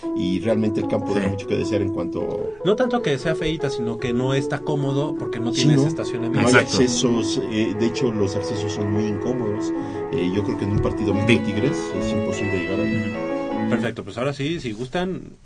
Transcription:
<<
  \new Staff \with { instrumentName = "Violin" } { \time 7/4 \key a \major \tempo 4 = 152 r1. r4 | r1. r4 | r1. r4 | r1. r4 |
cis''8 b'4. cis''4 e''4 e''4 cis''4 b'8 a'8 | }
  \new Staff \with { instrumentName = "Felt piano" } { \time 7/4 \key a \major e'4 fis'8 e'8 cis'8 cis'8 b8 fis'8 e'8 e'4 gis'8 a'8 b'8 | b'8 a'8 fis'8 a'8 gis'4 fis'8 d'8 a'8 fis'8 d'8 e'8 fis'8 e'8 | e'4 fis'8 e'8 cis'8 cis'8 b8 fis'8 e'8 e'4 gis'8 a'8 b'8 | b'8 gis'8 e'8 gis'8 fis'4 e'8 cis'8 gis'8 fis'8 d'8 e'8 fis'8 e'8 |
cis'4 e'8 gis'8 e'8 gis'8 fis'8 e'8 e'8 b4 cis'8 cis'8 b8 | }
  \new Staff \with { instrumentName = "Cello" } { \clef bass \time 7/4 \key a \major r1. r4 | r1. r4 | e,1.~ e,4~ | e,1.~ e,4 |
a,8 r8 e,4 a,4 e,4 a,4 e,4 a,4 | }
>>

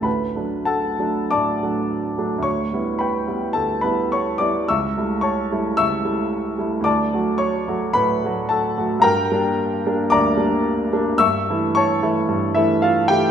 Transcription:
<<
  \new Staff \with { instrumentName = "Grand piano" } { \time 4/4 \key d \major \tempo 4 = 109 <b' b''>4 <a' fis'' a''>4 <d'' a'' d'''>2 | <cis'' cis'''>4 <b' g'' b''>4 <a' a''>8 <b' b''>8 <cis'' cis'''>8 <d'' d'''>8 | <e'' cis''' e'''>4 <cis'' a'' cis'''>4 <e'' cis''' e'''>2 | <d'' a'' d'''>4 <cis'' cis'''>4 <b' b''>4 <a' fis'' a''>8 r8 |
\key g \dorian <bes' g'' bes''>2 <d'' bes'' d'''>2 | <e'' cis''' e'''>4 <cis'' a'' cis'''>4. <e' e''>8 <f' f''>8 <g' g''>8 | }
  \new Staff \with { instrumentName = "Grand piano" } { \time 4/4 \key d \major d,8 <fis a d'>4 <fis a d'>8 a,8 <fis a d'>4 <fis a d'>8 | d,8 <g b e'>4 <g b e'>8 d,8 <g b e'>4 <g b e'>8 | cis,8 <g a e'>4 <g a e'>8 cis,8 <g a e'>4 <g a e'>8 | d,8 <fis a fis'>4 <fis a fis'>8 a,8 <fis a fis'>4 <fis a fis'>8 |
\key g \dorian g,8 <g bes d'>4 <g bes d'>8 d,8 <g bes d'>4 <g bes d'>8 | g,8 <e a e'>4 <e a e'>8 g,8 <e a>4 <e a e'>8 | }
>>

